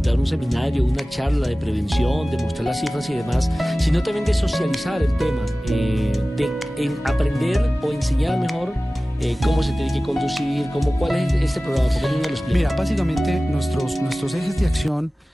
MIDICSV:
0, 0, Header, 1, 7, 480
1, 0, Start_track
1, 0, Tempo, 937500
1, 985, Time_signature, 4, 2, 24, 8
1, 7618, End_track
2, 0, Start_track
2, 0, Title_t, "Grand piano"
2, 0, Program_c, 0, 0
2, 983, Note_on_c, 0, 80, 110
2, 1362, Note_on_c, 0, 78, 98
2, 1374, Note_off_c, 0, 80, 0
2, 1842, Note_on_c, 0, 76, 107
2, 1857, Note_off_c, 0, 78, 0
2, 2320, Note_on_c, 0, 73, 98
2, 2337, Note_off_c, 0, 76, 0
2, 2665, Note_on_c, 0, 71, 103
2, 2673, Note_off_c, 0, 73, 0
2, 3279, Note_off_c, 0, 71, 0
2, 3287, Note_on_c, 0, 71, 85
2, 3629, Note_on_c, 0, 73, 83
2, 3636, Note_off_c, 0, 71, 0
2, 3867, Note_on_c, 0, 75, 83
2, 3874, Note_off_c, 0, 73, 0
2, 4245, Note_on_c, 0, 78, 92
2, 4256, Note_off_c, 0, 75, 0
2, 4564, Note_off_c, 0, 78, 0
2, 4825, Note_on_c, 0, 80, 107
2, 5203, Note_on_c, 0, 78, 101
2, 5215, Note_off_c, 0, 80, 0
2, 5683, Note_on_c, 0, 76, 101
2, 5697, Note_off_c, 0, 78, 0
2, 6143, Note_off_c, 0, 76, 0
2, 6164, Note_on_c, 0, 73, 95
2, 6502, Note_on_c, 0, 76, 87
2, 6515, Note_off_c, 0, 73, 0
2, 6740, Note_on_c, 0, 78, 94
2, 6750, Note_off_c, 0, 76, 0
2, 7618, Note_off_c, 0, 78, 0
2, 7618, End_track
3, 0, Start_track
3, 0, Title_t, "FM electric piano"
3, 0, Program_c, 1, 5
3, 0, Control_c, 1, 64, 127
3, 0, Note_on_c, 1, 51, 75
3, 0, Note_on_c, 1, 58, 67
3, 0, Note_on_c, 1, 66, 66
3, 0, Note_on_c, 1, 73, 77
3, 958, Note_off_c, 1, 51, 0
3, 964, Note_off_c, 1, 58, 0
3, 970, Note_off_c, 1, 66, 0
3, 972, Note_on_c, 1, 52, 64
3, 976, Note_off_c, 1, 73, 0
3, 983, Note_on_c, 1, 59, 62
3, 992, Control_c, 1, 64, 0
3, 995, Note_on_c, 1, 68, 58
3, 1007, Note_on_c, 1, 73, 70
3, 1088, Control_c, 1, 64, 127
3, 2878, Note_off_c, 1, 52, 0
3, 2883, Note_off_c, 1, 59, 0
3, 2889, Note_off_c, 1, 68, 0
3, 2892, Note_on_c, 1, 47, 64
3, 2895, Note_off_c, 1, 73, 0
3, 2903, Note_on_c, 1, 59, 58
3, 2911, Control_c, 1, 64, 0
3, 2915, Note_on_c, 1, 63, 61
3, 2926, Note_on_c, 1, 73, 71
3, 2992, Control_c, 1, 64, 127
3, 4798, Note_off_c, 1, 47, 0
3, 4803, Note_off_c, 1, 59, 0
3, 4809, Note_off_c, 1, 63, 0
3, 4813, Note_on_c, 1, 49, 66
3, 4815, Note_off_c, 1, 73, 0
3, 4825, Note_on_c, 1, 58, 58
3, 4831, Control_c, 1, 64, 0
3, 4836, Note_on_c, 1, 64, 59
3, 4847, Note_on_c, 1, 76, 69
3, 4934, Control_c, 1, 64, 127
3, 6718, Note_off_c, 1, 49, 0
3, 6724, Note_off_c, 1, 58, 0
3, 6730, Note_off_c, 1, 64, 0
3, 6733, Note_on_c, 1, 51, 69
3, 6735, Note_off_c, 1, 76, 0
3, 6744, Note_on_c, 1, 61, 62
3, 6751, Control_c, 1, 64, 0
3, 6755, Note_on_c, 1, 66, 59
3, 6768, Note_on_c, 1, 75, 74
3, 6846, Control_c, 1, 64, 127
3, 7618, Note_off_c, 1, 51, 0
3, 7618, Note_off_c, 1, 61, 0
3, 7618, Note_off_c, 1, 66, 0
3, 7618, Note_off_c, 1, 75, 0
3, 7618, End_track
4, 0, Start_track
4, 0, Title_t, "String section"
4, 0, Program_c, 2, 48
4, 0, Note_on_c, 2, 49, 72
4, 0, Note_on_c, 2, 54, 63
4, 0, Note_on_c, 2, 58, 67
4, 26, Note_on_c, 2, 61, 83
4, 964, Note_off_c, 2, 49, 0
4, 965, Note_off_c, 2, 54, 0
4, 965, Note_off_c, 2, 58, 0
4, 976, Note_off_c, 2, 61, 0
4, 980, Note_on_c, 2, 56, 66
4, 981, Note_on_c, 2, 49, 73
4, 981, Note_on_c, 2, 59, 69
4, 981, Note_on_c, 2, 64, 78
4, 2883, Note_off_c, 2, 49, 0
4, 2883, Note_off_c, 2, 56, 0
4, 2883, Note_off_c, 2, 64, 0
4, 2902, Note_on_c, 2, 49, 69
4, 2902, Note_on_c, 2, 54, 66
4, 2904, Note_on_c, 2, 63, 81
4, 4802, Note_off_c, 2, 59, 0
4, 4804, Note_off_c, 2, 49, 0
4, 4805, Note_off_c, 2, 63, 0
4, 4822, Note_on_c, 2, 61, 68
4, 4823, Note_on_c, 2, 49, 73
4, 4823, Note_on_c, 2, 64, 82
4, 6724, Note_off_c, 2, 64, 0
4, 6743, Note_on_c, 2, 66, 78
4, 7618, Note_off_c, 2, 49, 0
4, 7618, Note_off_c, 2, 54, 0
4, 7618, Note_off_c, 2, 61, 0
4, 7618, Note_off_c, 2, 66, 0
4, 7618, End_track
5, 0, Start_track
5, 0, Title_t, "Fingered electric bass"
5, 0, Program_c, 3, 33
5, 0, Note_on_c, 3, 40, 79
5, 192, Note_off_c, 3, 40, 0
5, 263, Note_on_c, 3, 39, 86
5, 453, Note_off_c, 3, 39, 0
5, 744, Note_on_c, 3, 39, 86
5, 933, Note_off_c, 3, 39, 0
5, 983, Note_on_c, 3, 40, 93
5, 1282, Note_off_c, 3, 40, 0
5, 1702, Note_on_c, 3, 40, 83
5, 1813, Note_off_c, 3, 40, 0
5, 1844, Note_on_c, 3, 52, 97
5, 2033, Note_off_c, 3, 52, 0
5, 2186, Note_on_c, 3, 40, 84
5, 2295, Note_off_c, 3, 40, 0
5, 2324, Note_on_c, 3, 52, 89
5, 2403, Note_off_c, 3, 52, 0
5, 2565, Note_on_c, 3, 40, 92
5, 2644, Note_off_c, 3, 40, 0
5, 2664, Note_on_c, 3, 34, 82
5, 2854, Note_off_c, 3, 34, 0
5, 2903, Note_on_c, 3, 35, 105
5, 3202, Note_off_c, 3, 35, 0
5, 3623, Note_on_c, 3, 35, 89
5, 3733, Note_off_c, 3, 35, 0
5, 3764, Note_on_c, 3, 47, 102
5, 3953, Note_off_c, 3, 47, 0
5, 4106, Note_on_c, 3, 35, 85
5, 4215, Note_off_c, 3, 35, 0
5, 4242, Note_on_c, 3, 47, 93
5, 4322, Note_off_c, 3, 47, 0
5, 4483, Note_on_c, 3, 35, 94
5, 4563, Note_off_c, 3, 35, 0
5, 4584, Note_on_c, 3, 35, 90
5, 4773, Note_off_c, 3, 35, 0
5, 4824, Note_on_c, 3, 37, 101
5, 5123, Note_off_c, 3, 37, 0
5, 5541, Note_on_c, 3, 37, 92
5, 5652, Note_off_c, 3, 37, 0
5, 5685, Note_on_c, 3, 49, 98
5, 5873, Note_off_c, 3, 49, 0
5, 6026, Note_on_c, 3, 37, 94
5, 6135, Note_off_c, 3, 37, 0
5, 6164, Note_on_c, 3, 49, 98
5, 6243, Note_off_c, 3, 49, 0
5, 6406, Note_on_c, 3, 37, 84
5, 6485, Note_off_c, 3, 37, 0
5, 6503, Note_on_c, 3, 37, 94
5, 6693, Note_off_c, 3, 37, 0
5, 6743, Note_on_c, 3, 39, 95
5, 7043, Note_off_c, 3, 39, 0
5, 7463, Note_on_c, 3, 39, 92
5, 7573, Note_off_c, 3, 39, 0
5, 7618, End_track
6, 0, Start_track
6, 0, Title_t, "Muted fingered electric bass strokes"
6, 1364, Note_on_c, 9, 29, 48
6, 1415, Note_off_c, 9, 29, 0
6, 3283, Note_on_c, 9, 29, 46
6, 3334, Note_off_c, 9, 29, 0
6, 5204, Note_on_c, 9, 29, 49
6, 5256, Note_off_c, 9, 29, 0
6, 7121, Note_on_c, 9, 29, 48
6, 7173, Note_off_c, 9, 29, 0
6, 7618, End_track
7, 0, Start_track
7, 0, Title_t, "Drums"
7, 20, Note_on_c, 9, 42, 66
7, 25, Note_on_c, 9, 36, 90
7, 71, Note_off_c, 9, 42, 0
7, 76, Note_off_c, 9, 36, 0
7, 263, Note_on_c, 9, 42, 64
7, 314, Note_off_c, 9, 42, 0
7, 402, Note_on_c, 9, 36, 81
7, 453, Note_off_c, 9, 36, 0
7, 504, Note_on_c, 9, 42, 58
7, 508, Note_on_c, 9, 26, 107
7, 555, Note_off_c, 9, 42, 0
7, 560, Note_off_c, 9, 26, 0
7, 646, Note_on_c, 9, 36, 84
7, 697, Note_off_c, 9, 36, 0
7, 740, Note_on_c, 9, 42, 64
7, 791, Note_off_c, 9, 42, 0
7, 982, Note_on_c, 9, 42, 67
7, 984, Note_on_c, 9, 36, 112
7, 1034, Note_off_c, 9, 42, 0
7, 1035, Note_off_c, 9, 36, 0
7, 1223, Note_on_c, 9, 42, 61
7, 1274, Note_off_c, 9, 42, 0
7, 1465, Note_on_c, 9, 42, 67
7, 1470, Note_on_c, 9, 26, 101
7, 1516, Note_off_c, 9, 42, 0
7, 1521, Note_off_c, 9, 26, 0
7, 1701, Note_on_c, 9, 42, 68
7, 1702, Note_on_c, 9, 36, 82
7, 1752, Note_off_c, 9, 42, 0
7, 1753, Note_off_c, 9, 36, 0
7, 1941, Note_on_c, 9, 42, 68
7, 1945, Note_on_c, 9, 36, 91
7, 1993, Note_off_c, 9, 42, 0
7, 1997, Note_off_c, 9, 36, 0
7, 2182, Note_on_c, 9, 42, 61
7, 2186, Note_on_c, 9, 36, 86
7, 2233, Note_off_c, 9, 42, 0
7, 2237, Note_off_c, 9, 36, 0
7, 2424, Note_on_c, 9, 42, 62
7, 2428, Note_on_c, 9, 26, 105
7, 2475, Note_off_c, 9, 42, 0
7, 2479, Note_off_c, 9, 26, 0
7, 2566, Note_on_c, 9, 36, 87
7, 2617, Note_off_c, 9, 36, 0
7, 2664, Note_on_c, 9, 42, 39
7, 2715, Note_off_c, 9, 42, 0
7, 2803, Note_on_c, 9, 42, 67
7, 2854, Note_off_c, 9, 42, 0
7, 2905, Note_on_c, 9, 42, 70
7, 2956, Note_off_c, 9, 42, 0
7, 3144, Note_on_c, 9, 42, 62
7, 3195, Note_off_c, 9, 42, 0
7, 3385, Note_on_c, 9, 42, 66
7, 3390, Note_on_c, 9, 26, 102
7, 3437, Note_off_c, 9, 42, 0
7, 3441, Note_off_c, 9, 26, 0
7, 3622, Note_on_c, 9, 36, 84
7, 3622, Note_on_c, 9, 42, 68
7, 3673, Note_off_c, 9, 36, 0
7, 3673, Note_off_c, 9, 42, 0
7, 3862, Note_on_c, 9, 42, 68
7, 3865, Note_on_c, 9, 36, 94
7, 3913, Note_off_c, 9, 42, 0
7, 3917, Note_off_c, 9, 36, 0
7, 4104, Note_on_c, 9, 42, 64
7, 4106, Note_on_c, 9, 36, 85
7, 4155, Note_off_c, 9, 42, 0
7, 4157, Note_off_c, 9, 36, 0
7, 4345, Note_on_c, 9, 42, 59
7, 4349, Note_on_c, 9, 26, 100
7, 4396, Note_off_c, 9, 42, 0
7, 4400, Note_off_c, 9, 26, 0
7, 4584, Note_on_c, 9, 42, 40
7, 4635, Note_off_c, 9, 42, 0
7, 4723, Note_on_c, 9, 42, 71
7, 4774, Note_off_c, 9, 42, 0
7, 4824, Note_on_c, 9, 36, 113
7, 4824, Note_on_c, 9, 42, 71
7, 4875, Note_off_c, 9, 36, 0
7, 4875, Note_off_c, 9, 42, 0
7, 5064, Note_on_c, 9, 42, 64
7, 5115, Note_off_c, 9, 42, 0
7, 5305, Note_on_c, 9, 42, 70
7, 5309, Note_on_c, 9, 26, 100
7, 5356, Note_off_c, 9, 42, 0
7, 5361, Note_off_c, 9, 26, 0
7, 5541, Note_on_c, 9, 42, 68
7, 5542, Note_on_c, 9, 36, 80
7, 5593, Note_off_c, 9, 36, 0
7, 5593, Note_off_c, 9, 42, 0
7, 5782, Note_on_c, 9, 42, 69
7, 5786, Note_on_c, 9, 36, 92
7, 5833, Note_off_c, 9, 42, 0
7, 5837, Note_off_c, 9, 36, 0
7, 6023, Note_on_c, 9, 42, 63
7, 6026, Note_on_c, 9, 36, 86
7, 6074, Note_off_c, 9, 42, 0
7, 6077, Note_off_c, 9, 36, 0
7, 6265, Note_on_c, 9, 42, 58
7, 6269, Note_on_c, 9, 26, 104
7, 6316, Note_off_c, 9, 42, 0
7, 6320, Note_off_c, 9, 26, 0
7, 6406, Note_on_c, 9, 36, 88
7, 6457, Note_off_c, 9, 36, 0
7, 6501, Note_on_c, 9, 46, 71
7, 6504, Note_on_c, 9, 42, 40
7, 6552, Note_off_c, 9, 46, 0
7, 6555, Note_off_c, 9, 42, 0
7, 6643, Note_on_c, 9, 42, 66
7, 6694, Note_off_c, 9, 42, 0
7, 6745, Note_on_c, 9, 42, 73
7, 6796, Note_off_c, 9, 42, 0
7, 6984, Note_on_c, 9, 42, 39
7, 7035, Note_off_c, 9, 42, 0
7, 7064, Note_on_c, 9, 42, 51
7, 7115, Note_off_c, 9, 42, 0
7, 7145, Note_on_c, 9, 42, 69
7, 7196, Note_off_c, 9, 42, 0
7, 7226, Note_on_c, 9, 42, 68
7, 7230, Note_on_c, 9, 26, 106
7, 7277, Note_off_c, 9, 42, 0
7, 7282, Note_off_c, 9, 26, 0
7, 7463, Note_on_c, 9, 36, 82
7, 7466, Note_on_c, 9, 42, 44
7, 7514, Note_off_c, 9, 36, 0
7, 7517, Note_off_c, 9, 42, 0
7, 7545, Note_on_c, 9, 42, 47
7, 7597, Note_off_c, 9, 42, 0
7, 7618, End_track
0, 0, End_of_file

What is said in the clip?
dar un seminario, una charla de prevención, de mostrar las cifras y demás, sino también de socializar el tema, eh, de en aprender o enseñar mejor eh, cómo se tiene que conducir, cómo, cuál es este programa, ¿por qué no nos lo explica? Mira, básicamente nuestros, nuestros ejes de acción,